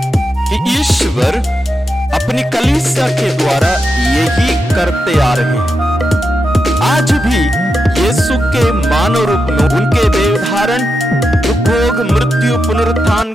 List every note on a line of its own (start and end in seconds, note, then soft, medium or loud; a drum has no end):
0.00 0.12 C3 loud
0.00 closed hi-hat medium
0.13 0.58 C2 loud
0.13 0.31 G5 loud
0.13 kick loud
0.13 closed hi-hat medium
0.35 0.76 A#5 medium
0.46 closed hi-hat medium
0.57 0.75 G3 loud
0.73 0.89 C2 loud
0.79 0.96 G#5 medium
0.89 1.13 C2 loud
0.89 kick medium
0.89 closed hi-hat medium
1.01 snare loud
1.01 closed hi-hat medium
1.11 1.22 D#3 loud
1.22 2.22 C2 loud
1.22 1.39 G5 medium
1.22 kick medium
1.22 closed hi-hat medium
1.44 1.61 F5 medium
1.44 closed hi-hat medium
1.66 1.83 D#5 medium
1.66 closed hi-hat medium
1.88 2.04 G5 medium
1.88 closed hi-hat medium
2.09 2.26 D5 medium
2.20 2.51 C3 loud
2.20 closed hi-hat medium
2.31 2.48 D#5 medium
2.53 2.94 F5 medium
2.53 snare medium
2.64 3.58 C3 loud
2.64 kick medium
2.64 closed hi-hat medium
2.75 snare medium
2.75 closed hi-hat medium
2.85 snare medium
2.96 3.37 D#5 medium
2.96 snare medium
2.96 closed hi-hat medium
3.07 snare medium
3.07 closed hi-hat medium
3.18 snare medium
3.18 closed hi-hat medium
3.29 snare medium
3.40 3.57 G5 medium
3.40 snare loud
3.40 closed hi-hat medium
3.51 snare medium
3.51 closed hi-hat medium
3.58 4.17 C2 loud
3.58 4.02 G5 loud
3.58 3.78 G6 loud
3.58 closed hi-hat medium
3.58 crash loud
3.61 13.22 C3 medium
3.61 13.22 A#3 medium
3.61 13.22 D#4 medium
3.61 kick loud
3.61 closed hi-hat medium
3.61 downlifter medium
3.65 closed hi-hat soft
3.83 4.24 A#6 medium
3.83 closed hi-hat medium
4.05 4.66 F5 loud
4.05 closed hi-hat medium
4.16 4.28 C3 loud
4.26 4.37 C2 loud
4.26 4.44 G#6 medium
4.26 cross-stick medium
4.26 closed hi-hat medium
4.38 4.61 C2 loud
4.38 kick medium
4.48 snare loud
4.48 closed hi-hat medium
4.59 4.70 C3 loud
4.70 4.91 C2 loud
4.70 5.11 D#5 medium
4.70 4.87 G6 medium
4.70 kick medium
4.70 closed hi-hat medium
4.92 5.09 F6 medium
5.14 5.59 C3 loud
5.14 5.34 D5 medium
5.14 5.31 D#6 medium
5.14 kick medium
5.14 closed hi-hat medium
5.35 5.76 D#5 medium
5.35 5.52 G6 loud
5.35 closed hi-hat medium
5.57 6.09 D#2 loud
5.57 5.74 D6 medium
5.68 closed hi-hat medium
5.79 6.00 F5 medium
5.79 5.96 D#6 medium
6.01 6.21 D#5 medium
6.01 6.41 F6 medium
6.01 cross-stick medium
6.11 6.53 C2 loud
6.11 kick medium
6.11 closed hi-hat medium
6.22 6.43 F5 medium
6.22 closed hi-hat medium
6.44 6.85 D#5 medium
6.44 6.85 D#6 medium
6.55 6.78 C2 loud
6.55 kick loud
6.55 closed hi-hat medium
6.66 snare loud
6.77 7.08 C3 loud
6.77 closed hi-hat medium
6.87 7.08 D5 medium
6.87 7.04 G6 medium
6.87 open hi-hat medium
6.98 closed hi-hat medium
7.09 7.54 C2 loud
7.09 7.50 G5 loud
7.09 7.26 G6 loud
7.09 kick loud
7.09 closed hi-hat medium
7.31 7.72 A#6 medium
7.31 closed hi-hat medium
7.53 7.71 G3 loud
7.53 8.14 F5 medium
7.53 closed hi-hat medium
7.69 7.85 C2 loud
7.74 7.91 G#6 medium
7.74 cross-stick medium
7.74 closed hi-hat medium
7.85 8.09 C2 loud
7.85 kick medium
7.96 snare loud
7.96 closed hi-hat medium
8.07 8.17 D#3 loud
8.18 8.52 C2 loud
8.18 8.59 D#5 medium
8.18 8.35 G6 medium
8.18 kick medium
8.18 closed hi-hat medium
8.40 8.57 F6 medium
8.51 8.61 C3 loud
8.61 9.06 C2 loud
8.61 8.82 D5 medium
8.61 8.79 D#6 medium
8.61 kick medium
8.61 closed hi-hat medium
8.83 9.24 D#5 loud
8.83 9.00 G6 loud
8.83 closed hi-hat medium
9.05 9.34 C3 loud
9.05 9.22 D6 medium
9.16 closed hi-hat medium
9.27 9.47 F5 loud
9.27 9.44 D#6 loud
9.32 9.58 C2 loud
9.48 9.69 D#5 medium
9.48 9.89 F6 medium
9.48 cross-stick medium
9.59 9.91 C3 loud
9.59 kick loud
9.59 closed hi-hat medium
9.70 9.91 F5 loud
9.70 closed hi-hat medium
9.92 10.02 C2 loud
9.92 10.53 D#5 medium
9.92 10.33 D#6 medium
9.92 kick medium
10.03 10.26 A#1 loud
10.03 kick loud
10.03 closed hi-hat medium
10.14 snare loud
10.24 10.35 C3 loud
10.24 closed hi-hat medium
10.35 10.52 G6 medium
10.35 cross-stick medium
10.35 open hi-hat medium
10.46 closed hi-hat medium
10.57 10.98 G5 loud
10.57 10.74 G6 loud
10.57 closed hi-hat medium
10.79 11.20 A#6 medium
10.79 closed hi-hat medium
11.01 11.62 F5 loud
11.01 closed hi-hat medium
11.11 11.24 C3 loud
11.22 11.33 C2 loud
11.22 11.39 G#6 medium
11.22 cross-stick medium
11.22 closed hi-hat medium
11.33 11.56 C2 loud
11.33 kick medium
11.44 snare loud
11.44 closed hi-hat medium
11.55 11.65 C3 loud
11.65 11.87 C2 loud
11.65 12.07 D#5 medium
11.65 11.83 G6 medium
11.65 kick medium
11.65 closed hi-hat medium
11.87 12.04 F6 medium
12.09 12.54 C3 loud
12.09 12.30 D5 medium
12.09 12.26 D#6 medium
12.09 kick medium
12.09 closed hi-hat medium
12.31 12.72 D#5 medium
12.31 12.48 G6 loud
12.31 closed hi-hat medium
12.53 13.04 D#2 loud
12.53 12.70 D6 medium
12.64 closed hi-hat medium
12.74 12.95 F5 medium
12.74 12.91 D#6 medium
12.96 13.17 D#5 medium
12.96 13.22 F6 medium
12.96 cross-stick medium
13.07 13.22 C2 loud
13.07 kick loud
13.07 closed hi-hat medium
13.18 13.22 F5 medium
13.18 closed hi-hat medium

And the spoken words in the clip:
कि ईश्वर अपनी कलिसिया के द्वारा यही करते आ रहे हैं। आज भी यीशु के मानव रूप में उनके देवधारण दुखभोग मृत्यु, पुनरुत्थान